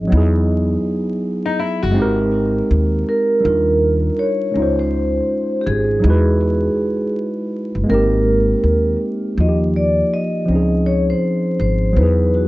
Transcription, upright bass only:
0.00 0.14 G#1 medium
0.12 0.75 E2 loud
1.83 1.97 F#1 medium
1.97 2.60 G#1 loud
2.71 3.02 D#2 medium
3.45 4.08 D#2 loud
4.56 5.19 C#2 medium
5.67 6.05 G#1 loud
6.04 6.67 E2 loud
7.75 7.87 F#1 medium
7.90 8.53 G#1 medium
8.64 8.95 D#2 medium
9.38 10.01 D#2 medium
10.48 11.12 C#2 medium
11.60 11.98 G#1 medium
11.96 12.47 E2 loud

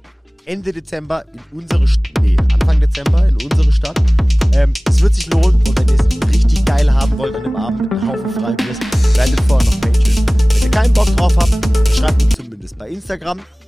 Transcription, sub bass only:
5.54 5.65 A1 loud
5.66 5.76 A1 medium
5.99 6.10 A1 loud
6.11 6.22 A1 medium
6.44 6.55 A1 loud
6.56 6.67 A1 medium
6.89 7.00 A1 loud
7.01 7.12 A1 medium
9.15 9.26 A1 loud
9.26 9.37 A1 medium
9.60 9.71 A1 loud
9.72 9.82 A1 medium
10.05 10.16 A1 loud
10.17 10.28 A1 medium
10.50 10.61 A1 loud
10.62 10.73 A1 medium
10.95 11.06 A1 loud
11.07 11.18 A1 medium
11.40 11.51 A1 loud
11.52 11.63 A1 medium
11.86 11.96 A1 medium
11.97 12.08 A1 medium
12.31 12.34 A1 loud

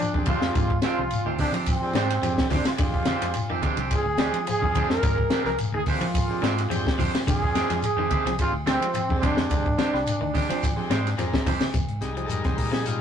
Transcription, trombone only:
0.00 0.28 D4 loud
0.29 0.80 F4 loud
0.83 1.35 F4 loud
1.40 1.52 D4 medium
1.68 2.48 C4 loud
2.52 2.65 D4 medium
2.67 2.72 F4 medium
2.79 3.60 F4 loud
3.96 4.45 G#4 loud
4.50 4.89 G#4 loud
4.90 5.42 A#4 loud
5.46 5.59 A#4 loud
5.74 5.80 G#4 loud
5.88 6.95 F4 loud
7.28 7.80 G#4 loud
7.85 8.36 G#4 loud
8.41 8.53 F4 loud
8.70 9.28 C4 loud
9.26 11.20 D4 medium

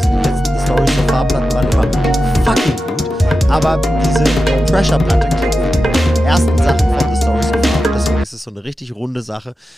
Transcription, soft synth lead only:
0.03 0.47 F#5 loud
0.45 0.89 F5 loud
0.88 1.72 D#5 loud
1.72 1.92 C#5 loud
1.93 2.74 F#5 loud
3.20 3.40 D#5 medium
3.41 3.85 C#5 loud
3.83 4.27 F5 loud
4.26 5.10 D#5 loud
5.10 5.54 F5 loud
5.53 5.96 D#5 loud
5.95 6.57 C5 loud
6.58 6.81 F5 loud
6.79 7.23 F#5 loud
7.22 7.63 F5 loud
7.64 8.24 D#5 loud

